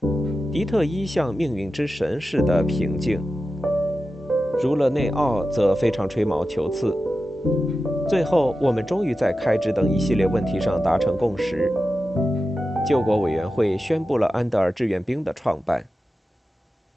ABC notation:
X:1
M:6/8
L:1/16
Q:3/8=51
K:G
V:1 name="Grand piano"
z12 | z6 d3 c B2- | B2 d c B2 A2 G A B2 | c2 d e f2 f3 e d2- |
d2 f e d2 c2 B c d2 | e2 f g a2 z6 |]
V:2 name="Grand piano"
[D,,G,DB]12 | [D,,F,Dc]12 | [G,,,D,DG]12 | [A,,,D,DF]12 |
[B,,,D,DG]12 | [G,,D,B,G]12 |]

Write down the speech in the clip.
迪特伊像命运之神似的平静。儒勒内奥则非常吹毛求疵。最后，我们终于在开支等一系列问题上达成共识。救国委员会宣布了安德尔志愿兵的创办。